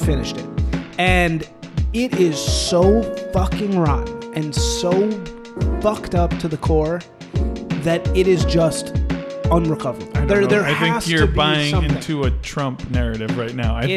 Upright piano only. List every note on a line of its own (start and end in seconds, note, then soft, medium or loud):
2.83 3.84 C#4 medium
2.83 3.83 C#5 loud
3.87 4.53 A#3 medium
3.87 4.53 A#4 medium
4.57 5.58 A#3 medium
4.57 5.57 A#4 medium
8.41 9.41 C#4 medium
8.41 9.41 C#5 loud
9.45 10.11 A3 medium
9.45 10.11 A4 medium
10.16 11.17 A3 medium
10.16 11.16 A4 medium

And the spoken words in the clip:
finished it. And it is so fucking rotten and so fucked up to the core that it is just unrecoverable. I don't there, know. there I think you're buying something. into a Trump narrative right now. I It-